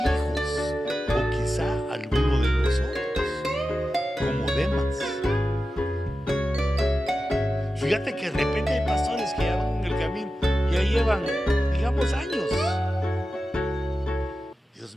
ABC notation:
X:1
M:4/4
L:1/8
Q:"Swing" 1/4=116
K:C#phr
V:1 name="Resonator guitar played with a steel bar"
c d2 B A3 z | G ^A ^B c B ^d2 ^e | B c2 A G3 z | c d e f e z3 |
d e f g f z3 | A B c d c2 B c | f6 z2 |]
V:2 name="Vibraphone"
A A2 G F3 z | ^D F G ^A G ^B2 c | G G2 F ^E3 z | G B c d c z3 |
A c d e d z3 | F G A B G2 G A | c6 z2 |]
V:3 name="Ukulele"
[DFAd]2 [DFAd] [DFd] [DFAd]2 [DFAd]2 | [^DFG^B]2 [DFGB] [DFB] [DFGB]2 [DFGB]2 | [C^EGB]2 [CEGB] [CEB] [CEGB]2 [CEGB]2 | [CFGc]2 [CFGc] [CFc] [CFGc]2 [CFGc] [CFc] |
[DFAc]2 [DFAc] [DFc] [DFAc]2 [DFAc]2 | [CFAc]2 [CFAc] [CFc] [C^EGB]2 [CEGB]2 | [EFAc]2 [EFAc] [EFc] [EFAc]2 [EFAc]2 |]
V:4 name="Upright bass" clef=bass
D,,4 A,,,4 | ^B,,,4 ^D,,4 | C,,4 G,,,2 ^E,, C,, | C,,4 G,,,4 |
D,,4 A,,,4 | C,,4 C,,4 | F,,4 C,,4 |]